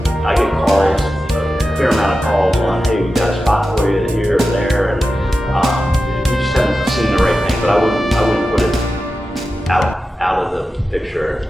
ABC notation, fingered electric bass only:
X:1
M:4/4
L:1/16
Q:1/4=97
K:Eb
V:1 name="Fingered electric bass" clef=bass
E,,2 z E,, E,,2 D,,2 E,,2 E,,2 E,,2 E,,2 | B,,,2 z B,,, B,,,2 A,,,2 B,,,2 B,,,2 B,,,2 B,,,2 | C,,2 z C,, C,,2 B,,,2 C,,2 C,,2 C,,2 B,,,2 | B,,,2 z2 B,,,2 z B,,, B,,,2 z6 |]